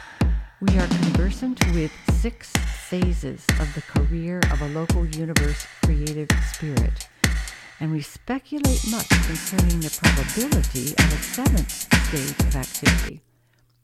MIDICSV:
0, 0, Header, 1, 2, 480
1, 0, Start_track
1, 0, Tempo, 468750
1, 1174, Time_signature, 4, 2, 24, 8
1, 13402, End_track
2, 0, Start_track
2, 0, Title_t, "Drums"
2, 216, Note_on_c, 9, 36, 109
2, 318, Note_off_c, 9, 36, 0
2, 693, Note_on_c, 9, 36, 105
2, 695, Note_on_c, 9, 38, 55
2, 796, Note_off_c, 9, 36, 0
2, 797, Note_off_c, 9, 38, 0
2, 813, Note_on_c, 9, 38, 62
2, 916, Note_off_c, 9, 38, 0
2, 933, Note_on_c, 9, 38, 89
2, 1035, Note_off_c, 9, 38, 0
2, 1052, Note_on_c, 9, 38, 92
2, 1155, Note_off_c, 9, 38, 0
2, 1174, Note_on_c, 9, 36, 88
2, 1276, Note_off_c, 9, 36, 0
2, 1652, Note_on_c, 9, 36, 107
2, 1654, Note_on_c, 9, 26, 108
2, 1755, Note_off_c, 9, 36, 0
2, 1756, Note_off_c, 9, 26, 0
2, 2135, Note_on_c, 9, 36, 114
2, 2237, Note_off_c, 9, 36, 0
2, 2612, Note_on_c, 9, 36, 106
2, 2613, Note_on_c, 9, 26, 114
2, 2715, Note_off_c, 9, 36, 0
2, 2716, Note_off_c, 9, 26, 0
2, 3093, Note_on_c, 9, 36, 92
2, 3195, Note_off_c, 9, 36, 0
2, 3572, Note_on_c, 9, 36, 108
2, 3574, Note_on_c, 9, 26, 108
2, 3675, Note_off_c, 9, 36, 0
2, 3676, Note_off_c, 9, 26, 0
2, 4055, Note_on_c, 9, 36, 114
2, 4158, Note_off_c, 9, 36, 0
2, 4532, Note_on_c, 9, 26, 113
2, 4532, Note_on_c, 9, 36, 109
2, 4635, Note_off_c, 9, 26, 0
2, 4635, Note_off_c, 9, 36, 0
2, 5013, Note_on_c, 9, 36, 96
2, 5013, Note_on_c, 9, 42, 66
2, 5116, Note_off_c, 9, 36, 0
2, 5116, Note_off_c, 9, 42, 0
2, 5252, Note_on_c, 9, 42, 48
2, 5355, Note_off_c, 9, 42, 0
2, 5492, Note_on_c, 9, 36, 108
2, 5494, Note_on_c, 9, 26, 111
2, 5495, Note_on_c, 9, 42, 73
2, 5594, Note_off_c, 9, 36, 0
2, 5596, Note_off_c, 9, 26, 0
2, 5598, Note_off_c, 9, 42, 0
2, 5735, Note_on_c, 9, 42, 52
2, 5837, Note_off_c, 9, 42, 0
2, 5973, Note_on_c, 9, 42, 73
2, 5974, Note_on_c, 9, 36, 117
2, 6075, Note_off_c, 9, 42, 0
2, 6077, Note_off_c, 9, 36, 0
2, 6214, Note_on_c, 9, 42, 62
2, 6316, Note_off_c, 9, 42, 0
2, 6449, Note_on_c, 9, 42, 77
2, 6452, Note_on_c, 9, 26, 114
2, 6452, Note_on_c, 9, 36, 108
2, 6551, Note_off_c, 9, 42, 0
2, 6554, Note_off_c, 9, 36, 0
2, 6555, Note_off_c, 9, 26, 0
2, 6695, Note_on_c, 9, 42, 59
2, 6797, Note_off_c, 9, 42, 0
2, 6932, Note_on_c, 9, 42, 69
2, 6933, Note_on_c, 9, 36, 92
2, 7035, Note_off_c, 9, 36, 0
2, 7035, Note_off_c, 9, 42, 0
2, 7173, Note_on_c, 9, 42, 47
2, 7275, Note_off_c, 9, 42, 0
2, 7412, Note_on_c, 9, 36, 104
2, 7415, Note_on_c, 9, 26, 110
2, 7417, Note_on_c, 9, 42, 75
2, 7514, Note_off_c, 9, 36, 0
2, 7517, Note_off_c, 9, 26, 0
2, 7519, Note_off_c, 9, 42, 0
2, 7655, Note_on_c, 9, 42, 49
2, 7758, Note_off_c, 9, 42, 0
2, 8853, Note_on_c, 9, 36, 99
2, 8853, Note_on_c, 9, 42, 74
2, 8853, Note_on_c, 9, 49, 101
2, 8853, Note_on_c, 9, 82, 72
2, 8955, Note_off_c, 9, 42, 0
2, 8955, Note_off_c, 9, 82, 0
2, 8956, Note_off_c, 9, 36, 0
2, 8956, Note_off_c, 9, 49, 0
2, 8974, Note_on_c, 9, 42, 48
2, 8974, Note_on_c, 9, 82, 48
2, 9077, Note_off_c, 9, 42, 0
2, 9077, Note_off_c, 9, 82, 0
2, 9093, Note_on_c, 9, 46, 71
2, 9093, Note_on_c, 9, 82, 50
2, 9195, Note_off_c, 9, 46, 0
2, 9195, Note_off_c, 9, 82, 0
2, 9212, Note_on_c, 9, 42, 61
2, 9212, Note_on_c, 9, 82, 86
2, 9314, Note_off_c, 9, 42, 0
2, 9314, Note_off_c, 9, 82, 0
2, 9332, Note_on_c, 9, 36, 113
2, 9334, Note_on_c, 9, 39, 119
2, 9336, Note_on_c, 9, 42, 80
2, 9336, Note_on_c, 9, 82, 78
2, 9339, Note_on_c, 9, 38, 94
2, 9435, Note_off_c, 9, 36, 0
2, 9437, Note_off_c, 9, 39, 0
2, 9438, Note_off_c, 9, 42, 0
2, 9438, Note_off_c, 9, 82, 0
2, 9442, Note_off_c, 9, 38, 0
2, 9453, Note_on_c, 9, 42, 60
2, 9453, Note_on_c, 9, 82, 64
2, 9555, Note_off_c, 9, 42, 0
2, 9555, Note_off_c, 9, 82, 0
2, 9575, Note_on_c, 9, 46, 78
2, 9575, Note_on_c, 9, 82, 53
2, 9677, Note_off_c, 9, 46, 0
2, 9677, Note_off_c, 9, 82, 0
2, 9693, Note_on_c, 9, 42, 53
2, 9693, Note_on_c, 9, 82, 78
2, 9796, Note_off_c, 9, 42, 0
2, 9796, Note_off_c, 9, 82, 0
2, 9815, Note_on_c, 9, 36, 118
2, 9816, Note_on_c, 9, 42, 77
2, 9816, Note_on_c, 9, 82, 83
2, 9917, Note_off_c, 9, 36, 0
2, 9918, Note_off_c, 9, 42, 0
2, 9918, Note_off_c, 9, 82, 0
2, 9933, Note_on_c, 9, 42, 60
2, 9933, Note_on_c, 9, 82, 57
2, 10035, Note_off_c, 9, 42, 0
2, 10035, Note_off_c, 9, 82, 0
2, 10053, Note_on_c, 9, 46, 88
2, 10053, Note_on_c, 9, 82, 64
2, 10155, Note_off_c, 9, 46, 0
2, 10155, Note_off_c, 9, 82, 0
2, 10170, Note_on_c, 9, 42, 53
2, 10170, Note_on_c, 9, 82, 72
2, 10272, Note_off_c, 9, 42, 0
2, 10272, Note_off_c, 9, 82, 0
2, 10291, Note_on_c, 9, 42, 85
2, 10291, Note_on_c, 9, 82, 83
2, 10292, Note_on_c, 9, 36, 114
2, 10294, Note_on_c, 9, 39, 126
2, 10299, Note_on_c, 9, 38, 95
2, 10393, Note_off_c, 9, 42, 0
2, 10393, Note_off_c, 9, 82, 0
2, 10395, Note_off_c, 9, 36, 0
2, 10396, Note_off_c, 9, 39, 0
2, 10401, Note_off_c, 9, 38, 0
2, 10413, Note_on_c, 9, 42, 60
2, 10413, Note_on_c, 9, 82, 61
2, 10516, Note_off_c, 9, 42, 0
2, 10516, Note_off_c, 9, 82, 0
2, 10536, Note_on_c, 9, 46, 92
2, 10536, Note_on_c, 9, 82, 63
2, 10638, Note_off_c, 9, 46, 0
2, 10638, Note_off_c, 9, 82, 0
2, 10653, Note_on_c, 9, 42, 61
2, 10653, Note_on_c, 9, 82, 85
2, 10755, Note_off_c, 9, 42, 0
2, 10755, Note_off_c, 9, 82, 0
2, 10773, Note_on_c, 9, 36, 96
2, 10773, Note_on_c, 9, 42, 78
2, 10773, Note_on_c, 9, 82, 77
2, 10875, Note_off_c, 9, 42, 0
2, 10875, Note_off_c, 9, 82, 0
2, 10876, Note_off_c, 9, 36, 0
2, 10892, Note_on_c, 9, 42, 50
2, 10892, Note_on_c, 9, 82, 48
2, 10995, Note_off_c, 9, 42, 0
2, 10995, Note_off_c, 9, 82, 0
2, 11011, Note_on_c, 9, 46, 71
2, 11011, Note_on_c, 9, 82, 53
2, 11114, Note_off_c, 9, 46, 0
2, 11114, Note_off_c, 9, 82, 0
2, 11130, Note_on_c, 9, 42, 61
2, 11130, Note_on_c, 9, 82, 88
2, 11232, Note_off_c, 9, 42, 0
2, 11232, Note_off_c, 9, 82, 0
2, 11252, Note_on_c, 9, 36, 116
2, 11254, Note_on_c, 9, 39, 117
2, 11256, Note_on_c, 9, 42, 78
2, 11256, Note_on_c, 9, 82, 82
2, 11259, Note_on_c, 9, 38, 96
2, 11354, Note_off_c, 9, 36, 0
2, 11357, Note_off_c, 9, 39, 0
2, 11358, Note_off_c, 9, 42, 0
2, 11358, Note_off_c, 9, 82, 0
2, 11362, Note_off_c, 9, 38, 0
2, 11372, Note_on_c, 9, 42, 64
2, 11372, Note_on_c, 9, 82, 61
2, 11474, Note_off_c, 9, 42, 0
2, 11474, Note_off_c, 9, 82, 0
2, 11494, Note_on_c, 9, 46, 73
2, 11494, Note_on_c, 9, 82, 55
2, 11596, Note_off_c, 9, 46, 0
2, 11596, Note_off_c, 9, 82, 0
2, 11610, Note_on_c, 9, 42, 55
2, 11610, Note_on_c, 9, 82, 77
2, 11713, Note_off_c, 9, 42, 0
2, 11713, Note_off_c, 9, 82, 0
2, 11732, Note_on_c, 9, 42, 76
2, 11732, Note_on_c, 9, 82, 80
2, 11734, Note_on_c, 9, 36, 118
2, 11835, Note_off_c, 9, 42, 0
2, 11835, Note_off_c, 9, 82, 0
2, 11837, Note_off_c, 9, 36, 0
2, 11852, Note_on_c, 9, 42, 60
2, 11852, Note_on_c, 9, 82, 58
2, 11954, Note_off_c, 9, 42, 0
2, 11954, Note_off_c, 9, 82, 0
2, 11973, Note_on_c, 9, 46, 90
2, 11973, Note_on_c, 9, 82, 61
2, 12075, Note_off_c, 9, 46, 0
2, 12075, Note_off_c, 9, 82, 0
2, 12091, Note_on_c, 9, 42, 54
2, 12091, Note_on_c, 9, 82, 74
2, 12193, Note_off_c, 9, 42, 0
2, 12193, Note_off_c, 9, 82, 0
2, 12209, Note_on_c, 9, 42, 82
2, 12209, Note_on_c, 9, 82, 85
2, 12212, Note_on_c, 9, 39, 127
2, 12213, Note_on_c, 9, 36, 117
2, 12217, Note_on_c, 9, 38, 97
2, 12312, Note_off_c, 9, 42, 0
2, 12312, Note_off_c, 9, 82, 0
2, 12315, Note_off_c, 9, 36, 0
2, 12315, Note_off_c, 9, 39, 0
2, 12320, Note_off_c, 9, 38, 0
2, 12334, Note_on_c, 9, 42, 60
2, 12334, Note_on_c, 9, 82, 60
2, 12436, Note_off_c, 9, 42, 0
2, 12436, Note_off_c, 9, 82, 0
2, 12455, Note_on_c, 9, 46, 90
2, 12455, Note_on_c, 9, 82, 65
2, 12558, Note_off_c, 9, 46, 0
2, 12558, Note_off_c, 9, 82, 0
2, 12574, Note_on_c, 9, 42, 61
2, 12574, Note_on_c, 9, 82, 85
2, 12676, Note_off_c, 9, 42, 0
2, 12676, Note_off_c, 9, 82, 0
2, 12694, Note_on_c, 9, 36, 103
2, 12694, Note_on_c, 9, 42, 75
2, 12694, Note_on_c, 9, 82, 77
2, 12796, Note_off_c, 9, 36, 0
2, 12796, Note_off_c, 9, 42, 0
2, 12796, Note_off_c, 9, 82, 0
2, 12814, Note_on_c, 9, 42, 49
2, 12814, Note_on_c, 9, 82, 49
2, 12917, Note_off_c, 9, 42, 0
2, 12917, Note_off_c, 9, 82, 0
2, 12934, Note_on_c, 9, 46, 69
2, 12934, Note_on_c, 9, 82, 50
2, 13036, Note_off_c, 9, 46, 0
2, 13036, Note_off_c, 9, 82, 0
2, 13053, Note_on_c, 9, 42, 60
2, 13053, Note_on_c, 9, 82, 84
2, 13155, Note_off_c, 9, 42, 0
2, 13155, Note_off_c, 9, 82, 0
2, 13173, Note_on_c, 9, 36, 116
2, 13176, Note_on_c, 9, 39, 118
2, 13178, Note_on_c, 9, 42, 80
2, 13178, Note_on_c, 9, 82, 77
2, 13181, Note_on_c, 9, 38, 94
2, 13276, Note_off_c, 9, 36, 0
2, 13279, Note_off_c, 9, 39, 0
2, 13280, Note_off_c, 9, 42, 0
2, 13280, Note_off_c, 9, 82, 0
2, 13284, Note_off_c, 9, 38, 0
2, 13295, Note_on_c, 9, 42, 62
2, 13295, Note_on_c, 9, 82, 61
2, 13397, Note_off_c, 9, 42, 0
2, 13397, Note_off_c, 9, 82, 0
2, 13402, End_track
0, 0, End_of_file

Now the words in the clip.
We are conversant with six phases of the career of a local universe creative spirit, and we speculate much concerning the probability of a seventh stage of activity.